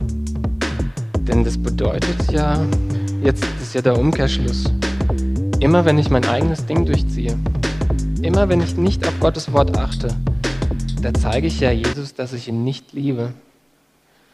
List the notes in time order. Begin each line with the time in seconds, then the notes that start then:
Already playing: D2
0.00 mid tom
0.09 closed hi-hat
0.27 closed hi-hat
0.35 mid tom
0.44 kick
0.62 snare, closed hi-hat
0.71 mid tom
0.79 F1, closed hi-hat
0.97 closed hi-hat, mid tom
1.14 G#1, kick, closed hi-hat
1.32 A#1, kick, closed hi-hat, mid tom
1.67 closed hi-hat, mid tom
1.85 kick
1.94 mid tom
2.02 snare, closed hi-hat
2.20 kick, closed hi-hat
2.29 A#1, mid tom
2.37 closed hi-hat
2.55 G2, closed hi-hat
2.64 mid tom
2.72 kick, closed hi-hat
2.90 closed hi-hat, mid tom
3.08 closed hi-hat
3.25 kick, mid tom
3.43 G#1, snare, closed hi-hat
3.60 closed hi-hat, mid tom
3.63 closed hi-hat
3.66 closed hi-hat
3.78 closed hi-hat
3.86 mid tom
3.95 kick, closed hi-hat
4.13 C2, kick, closed hi-hat
4.39 mid tom
4.48 closed hi-hat
4.65 kick, mid tom
4.83 snare, closed hi-hat
5.01 kick, closed hi-hat, mid tom
5.09 C2
5.18 closed hi-hat
5.36 G2, closed hi-hat, mid tom
5.53 kick, closed hi-hat
5.62 mid tom
5.71 closed hi-hat
5.88 closed hi-hat
5.97 mid tom
6.06 kick
6.23 snare, closed hi-hat
6.32 mid tom
6.41 C2, closed hi-hat
6.58 closed hi-hat, mid tom
6.76 D#2, kick, closed hi-hat
6.94 G#1, kick, closed hi-hat, mid tom
7.29 closed hi-hat, mid tom
7.46 kick
7.55 mid tom
7.64 snare, closed hi-hat
7.81 kick, closed hi-hat
7.90 G#1, mid tom
7.99 closed hi-hat
8.16 F2, closed hi-hat
8.25 mid tom
8.34 kick, closed hi-hat
8.51 closed hi-hat, mid tom
8.60 snare
8.69 closed hi-hat
8.86 kick, closed hi-hat, mid tom
9.04 snare, closed hi-hat
9.22 G#1, closed hi-hat, mid tom
9.39 closed hi-hat
9.48 mid tom
9.57 F2, kick, closed hi-hat
9.74 F1, kick, closed hi-hat
9.92 tambourine
10.01 mid tom
10.09 closed hi-hat
10.27 kick, mid tom
10.44 snare, closed hi-hat
10.62 kick, closed hi-hat, mid tom, tambourine
10.71 F1
10.80 closed hi-hat
10.88 tambourine
10.97 D2, closed hi-hat, mid tom
11.15 kick, closed hi-hat
11.23 mid tom
11.32 closed hi-hat, tambourine
11.50 closed hi-hat
11.59 mid tom
11.67 kick
11.85 snare, closed hi-hat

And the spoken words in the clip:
Denn das bedeutet ja, jetzt ist ja der Umkehrschluss. Immer wenn ich mein eigenes Ding durchziehe, immer wenn ich nicht auf Gottes Wort achte, da zeige ich ja Jesus, dass ich ihn nicht liebe